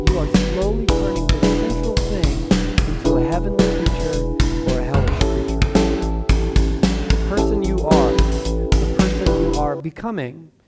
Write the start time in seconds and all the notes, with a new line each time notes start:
Already playing: D4 F#4 G4 B4
0.07 G1, kick, closed hi-hat
0.34 G1, snare, closed hi-hat
0.62 G1, closed hi-hat
0.88 E1 D4 E4 G#4 B4, kick, closed hi-hat
1.16 E1, closed hi-hat
1.29 kick
1.42 E1 D4 E4 G#4 B4, snare, closed hi-hat
1.70 E1, closed hi-hat
1.83 closed hi-hat
1.97 E1, kick, closed hi-hat
2.24 E1, kick, closed hi-hat
2.51 E1, snare, closed hi-hat
2.78 E1, kick, closed hi-hat
3.05 E1 D4 E4 G#4 B4, closed hi-hat
3.32 E1, closed hi-hat
3.59 E1 D4 E4 G#4 B4, snare, closed hi-hat
3.86 E1, kick, closed hi-hat
4.00 closed hi-hat
4.13 E1, closed hi-hat
4.40 E1, kick, closed hi-hat
4.67 E1, snare
4.94 E1, mid tom
5.08 floor tom
5.21 A1 C#4 E4 G4 A4, kick, closed hi-hat
5.48 A1, closed hi-hat
5.62 kick
5.75 A1 C#4 E4 G4 A4, snare, closed hi-hat
6.02 A1, closed hi-hat
6.29 A1, kick, closed hi-hat
6.56 A1, kick, closed hi-hat
6.83 A1, snare, closed hi-hat
7.10 A1, kick, closed hi-hat
7.37 A1 C#4 E4 G4 A4, closed hi-hat
7.64 A1, closed hi-hat
7.78 closed hi-hat
7.90 A1 C#4 E4 G4 B4, snare, closed hi-hat
8.18 A1, kick, closed hi-hat
8.32 closed hi-hat
8.45 A1, closed hi-hat
8.72 A1, kick, closed hi-hat
8.99 A1, snare, closed hi-hat
9.26 E1 D4 E4 G4 B4, kick, closed hi-hat
9.53 closed hi-hat